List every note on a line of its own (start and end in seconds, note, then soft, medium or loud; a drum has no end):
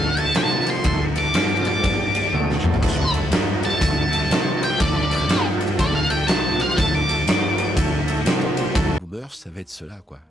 0.00 0.32 D2 loud
0.00 0.20 F5 loud
0.16 0.30 A3 medium
0.16 0.30 D4 medium
0.16 0.30 F#4 medium
0.16 0.30 A4 medium
0.16 0.35 A5 medium
0.16 ride medium
0.34 0.81 C3 medium
0.34 0.58 G3 medium
0.34 0.58 C4 medium
0.34 0.58 G4 medium
0.34 0.58 C5 medium
0.34 0.68 A5 medium
0.34 snare loud
0.34 ride medium
0.67 0.80 G3 medium
0.67 0.80 C4 medium
0.67 0.80 G4 medium
0.67 0.81 C5 medium
0.67 1.01 C6 medium
0.67 ride medium
0.83 1.30 D2 loud
0.83 1.07 A3 medium
0.83 1.07 D4 medium
0.83 1.07 F#4 medium
0.83 1.08 A4 loud
0.83 kick loud
0.83 ride medium
1.15 1.29 A3 medium
1.15 1.29 D4 medium
1.15 1.29 F#4 medium
1.15 1.30 B4 medium
1.15 1.66 D6 medium
1.15 ride medium
1.33 1.80 G2 medium
1.33 1.57 G3 medium
1.33 1.57 D4 medium
1.33 1.57 G4 medium
1.33 1.58 D5 medium
1.33 snare loud
1.33 ride medium
1.65 1.79 G3 medium
1.65 1.79 D4 medium
1.65 1.80 G4 medium
1.65 1.80 D5 medium
1.65 3.12 D6 loud
1.65 ride medium
1.83 2.30 G2 loud
1.83 2.06 G3 medium
1.83 2.06 D4 medium
1.83 2.07 G4 medium
1.83 2.07 D5 loud
1.83 kick loud
1.83 ride medium
2.15 2.28 G3 medium
2.15 2.29 D4 medium
2.15 2.29 G4 medium
2.15 2.29 D5 medium
2.15 ride medium
2.32 2.62 D2 medium
2.32 2.56 A3 medium
2.32 2.56 D4 medium
2.32 2.57 F#4 medium
2.32 2.56 A4 loud
2.32 high tom medium
2.50 snare medium
2.63 2.81 F2 medium
2.63 2.77 A3 medium
2.63 2.77 D4 medium
2.63 2.78 F#4 medium
2.63 2.78 C5 medium
2.63 mid tom medium
2.74 floor tom medium
2.82 3.29 D2 medium
2.82 3.05 A3 loud
2.82 3.05 D4 loud
2.82 3.05 F#4 loud
2.82 3.06 B4 loud
2.82 kick loud
2.82 crash medium
3.12 3.26 A3 medium
3.12 3.26 D4 medium
3.12 3.27 F#4 medium
3.12 3.27 A4 medium
3.12 ride medium
3.30 3.77 G2 medium
3.30 3.54 G3 medium
3.30 3.55 D4 medium
3.30 3.55 G4 medium
3.30 3.55 D5 medium
3.30 snare loud
3.30 ride loud
3.62 3.76 G3 medium
3.62 3.77 D4 medium
3.62 3.76 G4 medium
3.62 3.77 E5 medium
3.62 4.61 A5 loud
3.62 ride medium
3.79 4.27 D2 medium
3.79 4.03 A3 medium
3.79 4.03 D4 medium
3.79 4.04 F#4 medium
3.79 4.04 A4 loud
3.79 kick loud
3.79 ride loud
4.11 4.25 A3 medium
4.11 4.25 D4 medium
4.11 4.25 F#4 medium
4.11 4.26 A4 medium
4.11 ride medium
4.29 4.76 C3 medium
4.29 4.53 G3 medium
4.29 4.53 C4 medium
4.29 4.53 G4 medium
4.29 4.54 C5 loud
4.29 snare loud
4.29 ride medium
4.59 4.74 G3 medium
4.59 4.74 C4 medium
4.59 4.75 G4 medium
4.59 4.75 C5 medium
4.59 ride medium
4.64 4.80 G5 medium
4.78 5.26 D2 loud
4.78 5.02 A3 loud
4.78 5.02 D4 medium
4.78 5.03 F#4 medium
4.78 5.03 A4 loud
4.78 4.95 D5 medium
4.78 kick loud
4.78 ride medium
4.96 5.45 D5 loud
5.10 5.24 A3 medium
5.10 5.24 D4 medium
5.10 5.24 F#4 medium
5.10 5.25 B4 medium
5.10 ride medium
5.27 5.74 G2 loud
5.27 5.51 G3 medium
5.27 5.52 D4 medium
5.27 5.52 G4 medium
5.27 5.52 D5 medium
5.27 snare loud
5.27 ride medium
5.58 5.73 G3 medium
5.58 5.73 D4 medium
5.58 5.73 G4 medium
5.58 5.73 E5 medium
5.58 ride medium
5.77 6.25 D2 loud
5.77 6.01 A3 loud
5.77 6.01 D4 medium
5.77 6.01 F#4 medium
5.77 6.01 A4 loud
5.77 5.94 D5 loud
5.77 kick loud
5.77 ride medium
5.95 6.11 F5 medium
6.09 6.23 A3 medium
6.09 6.24 D4 medium
6.09 6.23 F#4 medium
6.09 6.24 A4 medium
6.09 6.27 G5 medium
6.09 ride medium
6.26 6.74 C2 medium
6.26 6.50 G3 medium
6.26 6.50 C4 medium
6.26 6.51 G4 medium
6.26 6.51 C5 medium
6.26 6.60 A5 medium
6.26 snare loud
6.26 ride medium
6.58 6.72 G3 medium
6.58 6.72 C4 medium
6.58 6.73 G4 medium
6.58 6.73 C5 medium
6.58 6.77 F5 loud
6.58 ride medium
6.76 7.24 D2 loud
6.76 7.00 A3 medium
6.76 7.00 D4 medium
6.76 7.00 F#4 medium
6.76 7.00 A4 loud
6.76 6.93 A5 loud
6.76 kick loud
6.76 ride medium
6.95 7.90 D6 loud
7.07 7.22 A3 medium
7.07 7.22 D4 medium
7.07 7.22 F#4 medium
7.07 7.23 A4 medium
7.07 ride medium
7.27 7.73 G2 loud
7.27 7.51 G3 medium
7.27 7.51 D4 medium
7.27 7.51 G4 medium
7.27 7.51 D5 medium
7.27 snare loud
7.27 ride loud
7.57 7.71 G3 medium
7.57 7.72 D4 medium
7.57 7.72 G4 medium
7.57 7.72 B4 medium
7.57 ride medium
7.76 8.22 D2 loud
7.76 7.99 A3 loud
7.76 7.99 D4 loud
7.76 7.99 F#4 loud
7.76 7.99 A4 loud
7.76 kick loud
7.76 ride loud
8.07 8.21 A3 loud
8.07 8.21 D4 medium
8.07 8.22 F#4 medium
8.07 8.22 A4 loud
8.07 ride medium
8.25 8.71 C3 loud
8.25 8.48 G3 loud
8.25 8.49 C4 medium
8.25 8.49 G4 medium
8.25 8.49 C5 loud
8.25 snare loud
8.25 ride medium
8.56 8.70 G3 medium
8.56 8.70 C4 medium
8.56 8.71 G4 medium
8.56 8.71 C5 loud
8.56 ride medium
8.75 8.98 D2 medium
8.75 8.98 A3 loud
8.75 8.98 D4 loud
8.75 8.98 F#4 loud
8.75 8.98 A4 loud
8.75 kick loud
8.75 ride loud